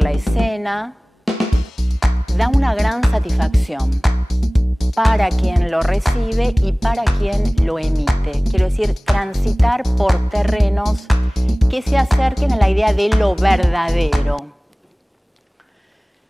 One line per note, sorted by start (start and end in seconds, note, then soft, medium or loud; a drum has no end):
0.01 0.19 A1 loud
0.01 kick loud
0.01 closed hi-hat medium
0.01 mid tom medium
0.14 closed hi-hat soft
0.14 mid tom medium
0.27 0.45 A1 loud
0.27 closed hi-hat medium
0.27 mid tom loud
0.39 closed hi-hat soft
0.39 mid tom medium
0.39 high conga medium
1.28 snare medium
1.40 snare loud
1.52 1.62 B1 loud
1.52 kick loud
1.52 closed hi-hat medium
1.52 crash loud
1.52 tambourine soft
1.65 closed hi-hat soft
1.78 1.96 B1 medium
1.78 open hi-hat loud
1.78 tambourine medium
1.91 closed hi-hat medium
1.91 tambourine soft
2.03 2.21 B1 loud
2.03 kick loud
2.03 clap loud
2.03 closed hi-hat medium
2.03 tambourine soft
2.28 2.46 B1 loud
2.28 open hi-hat loud
2.28 tambourine medium
2.41 closed hi-hat medium
2.41 tambourine soft
2.41 high conga medium
2.54 2.71 B1 medium
2.54 kick loud
2.54 closed hi-hat medium
2.54 tambourine soft
2.79 2.88 B1 loud
2.79 open hi-hat loud
2.79 tambourine medium
2.79 high conga medium
2.91 closed hi-hat medium
2.91 tambourine soft
3.04 3.22 B1 medium
3.04 kick loud
3.04 clap loud
3.04 closed hi-hat medium
3.04 tambourine soft
3.17 closed hi-hat soft
3.29 3.47 B1 loud
3.29 open hi-hat loud
3.29 tambourine medium
3.42 closed hi-hat medium
3.42 tambourine soft
3.42 high conga medium
3.54 3.63 B1 loud
3.54 kick loud
3.54 closed hi-hat medium
3.54 tambourine soft
3.67 closed hi-hat soft
3.80 3.97 B1 medium
3.80 open hi-hat loud
3.80 tambourine medium
3.92 closed hi-hat medium
3.92 tambourine soft
4.05 4.23 B1 loud
4.05 kick loud
4.05 clap loud
4.05 closed hi-hat medium
4.05 tambourine soft
4.30 4.48 B1 loud
4.30 open hi-hat loud
4.30 tambourine medium
4.43 closed hi-hat medium
4.43 tambourine soft
4.43 high conga medium
4.55 4.73 B1 medium
4.55 kick loud
4.55 closed hi-hat medium
4.55 tambourine soft
4.80 4.89 B1 loud
4.80 open hi-hat loud
4.80 tambourine medium
4.93 closed hi-hat medium
4.93 tambourine soft
5.05 5.23 B1 medium
5.05 kick loud
5.05 clap loud
5.05 closed hi-hat medium
5.05 tambourine soft
5.18 closed hi-hat soft
5.31 5.49 B1 medium
5.31 open hi-hat loud
5.31 tambourine medium
5.44 closed hi-hat medium
5.44 tambourine soft
5.44 high conga medium
5.56 5.65 F#1 loud
5.56 kick loud
5.56 closed hi-hat medium
5.56 tambourine soft
5.69 closed hi-hat soft
5.81 5.99 F#1 medium
5.81 open hi-hat loud
5.81 tambourine medium
5.94 closed hi-hat medium
5.94 tambourine soft
6.07 6.25 F#1 loud
6.07 kick loud
6.07 clap loud
6.07 closed hi-hat medium
6.07 tambourine soft
6.32 6.50 F#1 loud
6.32 open hi-hat loud
6.32 tambourine medium
6.44 closed hi-hat medium
6.44 tambourine soft
6.44 high conga medium
6.57 6.75 F#1 medium
6.57 kick loud
6.57 closed hi-hat medium
6.57 tambourine soft
6.82 6.91 F#1 loud
6.82 open hi-hat loud
6.82 tambourine medium
6.82 high conga medium
6.95 closed hi-hat medium
6.95 tambourine soft
7.07 7.25 F#1 medium
7.07 kick loud
7.07 clap loud
7.07 closed hi-hat medium
7.07 tambourine soft
7.20 closed hi-hat soft
7.32 7.50 F#1 loud
7.32 open hi-hat loud
7.32 tambourine medium
7.45 closed hi-hat medium
7.45 tambourine soft
7.45 high conga medium
7.58 7.67 F#1 loud
7.58 kick loud
7.58 closed hi-hat medium
7.58 tambourine soft
7.70 closed hi-hat soft
7.83 8.01 F#1 medium
7.83 open hi-hat loud
7.83 tambourine medium
7.96 closed hi-hat medium
7.96 tambourine soft
8.08 8.26 F#1 loud
8.08 kick loud
8.08 clap loud
8.08 closed hi-hat medium
8.08 tambourine soft
8.33 8.51 F#1 loud
8.33 open hi-hat loud
8.33 tambourine medium
8.46 closed hi-hat medium
8.46 tambourine soft
8.46 high conga medium
8.58 8.76 F#1 medium
8.58 kick loud
8.58 closed hi-hat medium
8.58 tambourine soft
8.71 closed hi-hat soft
8.84 8.93 F#1 loud
8.84 open hi-hat loud
8.84 tambourine medium
8.96 closed hi-hat medium
8.96 tambourine soft
9.09 9.18 F#1 medium
9.09 kick loud
9.09 clap loud
9.09 closed hi-hat medium
9.09 tambourine soft
9.22 closed hi-hat soft
9.34 9.52 F#1 loud
9.34 open hi-hat loud
9.34 tambourine medium
9.47 closed hi-hat medium
9.47 tambourine soft
9.47 high conga medium
9.59 9.68 B1 loud
9.59 kick loud
9.59 closed hi-hat medium
9.59 tambourine soft
9.72 closed hi-hat soft
9.85 10.03 B1 medium
9.85 open hi-hat loud
9.85 tambourine medium
9.97 closed hi-hat soft
9.97 tambourine soft
10.10 10.28 B1 loud
10.10 kick loud
10.10 clap loud
10.10 closed hi-hat medium
10.10 tambourine soft
10.35 10.53 B1 loud
10.35 open hi-hat loud
10.35 tambourine medium
10.48 closed hi-hat medium
10.48 tambourine soft
10.48 high conga medium
10.60 10.78 B1 medium
10.60 kick loud
10.60 closed hi-hat medium
10.60 tambourine soft
10.86 10.94 B1 loud
10.86 open hi-hat loud
10.86 tambourine medium
10.86 high conga medium
10.98 closed hi-hat medium
10.98 tambourine soft
11.10 11.28 B1 medium
11.10 kick loud
11.10 clap loud
11.10 closed hi-hat medium
11.10 tambourine soft
11.23 closed hi-hat soft
11.36 11.54 B1 medium
11.36 open hi-hat loud
11.36 tambourine medium
11.49 closed hi-hat medium
11.49 tambourine soft
11.49 high conga medium
11.61 11.70 B1 loud
11.61 kick loud
11.61 closed hi-hat medium
11.61 tambourine soft
11.74 closed hi-hat soft
11.86 12.04 B1 medium
11.86 open hi-hat loud
11.86 tambourine medium
11.99 closed hi-hat medium
11.99 tambourine soft
12.12 12.30 B1 loud
12.12 kick loud
12.12 clap loud
12.12 closed hi-hat medium
12.12 tambourine soft
12.37 12.55 B1 loud
12.37 open hi-hat loud
12.37 tambourine medium
12.49 closed hi-hat medium
12.49 tambourine soft
12.49 high conga medium
12.61 12.79 B1 medium
12.61 kick loud
12.61 closed hi-hat medium
12.61 tambourine soft
12.87 12.96 B1 loud
12.87 open hi-hat loud
12.87 tambourine medium
13.00 closed hi-hat medium
13.00 tambourine soft
13.13 13.30 B1 medium
13.13 kick loud
13.13 clap loud
13.13 closed hi-hat medium
13.13 tambourine soft
13.25 closed hi-hat soft
13.38 13.56 B1 loud
13.38 open hi-hat loud
13.38 tambourine medium
13.50 closed hi-hat medium
13.50 tambourine soft
13.50 high conga medium
13.63 13.72 F#1 loud
13.63 kick loud
13.63 closed hi-hat medium
13.63 tambourine soft
13.75 closed hi-hat soft
13.88 14.06 F#1 medium
13.88 open hi-hat loud
13.88 tambourine medium
14.01 closed hi-hat medium
14.01 tambourine soft
14.13 14.31 F#1 loud
14.13 kick medium
14.13 clap loud
14.13 closed hi-hat medium
14.13 tambourine soft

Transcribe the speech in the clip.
la escena, da una gran satisfacción para quien lo recibe y para quien lo emite. Quiero decir, transitar por terrenos que se acerquen a la idea de lo verdadero.